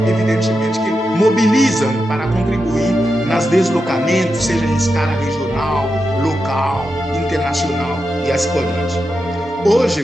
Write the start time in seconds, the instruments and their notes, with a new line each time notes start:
Already playing: cello section A2, viola section A4
0.02 viola section E4, violin section C#5 E5
0.58 violin section A4
1.16 viola section A4, violin section A5
2.23 double bass section A#1, cello section A#2, viola section D4 G4, violin section F4
2.77 violin section D5 F5
3.32 cello section A2, viola section C4 F4, violin section C5
3.85 violin section E5
4.39 double bass section G1, cello section G2, viola section A#3 A#4, violin section A#4 D5
5.53 double bass section G1, cello section G2, viola section A3 G4, violin section G4 E5
6.11 viola section C#4, violin section A4
6.72 double bass section F1, cello section F2, viola section D4 A4, violin section A4 F5
7.93 violin section C5
9.12 violin section A#4
9.72 violin section A4